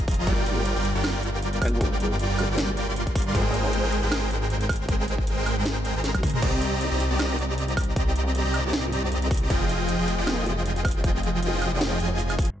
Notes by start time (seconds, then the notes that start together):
Already playing: F1 F3 F4 G#4 D#5 A#5
0.08 kick, closed hi-hat, open hi-hat
0.14 closed hi-hat
0.27 G1 G3 F4 A#4 D5 G5, kick, closed hi-hat
0.46 closed hi-hat
0.66 closed hi-hat
0.76 G1 G3 F4 A#4 D5 G5
0.85 closed hi-hat
0.95 G1 G3 F4 A#4 D5 G5
1.04 snare, closed hi-hat, high woodblock
1.23 G1 G3 F4 A#4 D5 G5, closed hi-hat
1.42 closed hi-hat
1.53 closed hi-hat
1.62 kick, closed hi-hat, open hi-hat, high woodblock
1.68 closed hi-hat
1.81 kick, closed hi-hat
2.00 closed hi-hat
2.19 closed hi-hat
2.30 G1 G3 F4 A#4 D5 G5
2.39 closed hi-hat, high woodblock
2.49 G1 G3 F4 A#4 D5 G5
2.58 snare, closed hi-hat
2.77 closed hi-hat
2.88 G1 G3 F4 A#4 D5 C6
2.96 closed hi-hat
3.07 kick, closed hi-hat
3.15 kick, closed hi-hat, open hi-hat
3.22 closed hi-hat
3.35 G#1 G#3 G#4 A#4 C5 G5, kick, closed hi-hat
3.54 closed hi-hat
3.73 closed hi-hat
3.84 G#1 G#3 G#4 A#4 C5 G5
3.92 closed hi-hat
4.03 G#1 G#3 G#4 A#4 C5 G5
4.12 snare, closed hi-hat, high woodblock
4.31 G#1 G#3 G#4 A#4 C5 G5, closed hi-hat
4.50 closed hi-hat
4.61 closed hi-hat
4.69 kick, closed hi-hat, open hi-hat, high woodblock
4.76 closed hi-hat
4.89 kick, closed hi-hat
5.08 closed hi-hat
5.18 kick
5.27 closed hi-hat
5.38 G#1 G#3 G#4 A#4 C5 G5
5.46 closed hi-hat, high woodblock
5.57 G#1 G#3 G#4 A#4 C5 G5
5.66 snare, closed hi-hat
5.85 closed hi-hat
5.95 G#1 G#3 G#4 A#4 C5 A#5
6.04 snare, closed hi-hat
6.15 kick, closed hi-hat, high tom, high woodblock
6.23 kick, closed hi-hat, open hi-hat, mid tom
6.30 closed hi-hat
6.34 mid tom
6.42 C2 C4 G4 D5 D#5 A#5, kick, closed hi-hat, crash
6.62 closed hi-hat
6.81 closed hi-hat
6.91 C2 C4 G4 D5 D#5 A#5
7.00 closed hi-hat
7.11 C2 C4 G4 D5 D#5 A#5
7.19 snare, closed hi-hat, high woodblock
7.38 C2 C4 G4 D5 D#5 A#5, closed hi-hat
7.58 closed hi-hat
7.68 closed hi-hat
7.77 kick, closed hi-hat, open hi-hat, high woodblock
7.83 closed hi-hat
7.96 kick, closed hi-hat
8.16 closed hi-hat
8.35 closed hi-hat
8.45 C2 C4 G4 D5 D#5 A#5
8.54 closed hi-hat, high woodblock
8.64 C2 C4 G4 D5 D#5 A#5
8.73 snare, closed hi-hat
8.92 closed hi-hat
9.03 C2 C4 G4 D5 D#5 A#5
9.12 closed hi-hat
9.22 closed hi-hat
9.31 kick, closed hi-hat, open hi-hat
9.37 closed hi-hat
9.50 F1 F3 F4 G#4 D#5 G5, kick, closed hi-hat
9.69 closed hi-hat
9.89 closed hi-hat
9.99 F1 F3 F4 G#4 D#5 G5
10.08 closed hi-hat
10.18 F1 F3 F4 G#4 D#5 G5
10.27 snare, closed hi-hat, high woodblock
10.46 F1 F3 F4 G#4 D#5 G5, closed hi-hat
10.66 closed hi-hat
10.76 closed hi-hat
10.85 kick, closed hi-hat, open hi-hat, high woodblock
10.91 closed hi-hat
11.04 kick, closed hi-hat
11.23 closed hi-hat
11.43 closed hi-hat
11.53 F1 F3 F4 G#4 D#5 G5
11.62 closed hi-hat, high woodblock
11.72 F1 F3 F4 G#4 D#5 G5
11.81 snare, closed hi-hat
12.00 F1 F3 F4 G#4 D#5 G#5, closed hi-hat
12.19 closed hi-hat
12.30 closed hi-hat, high woodblock
12.39 kick, closed hi-hat, open hi-hat
12.45 closed hi-hat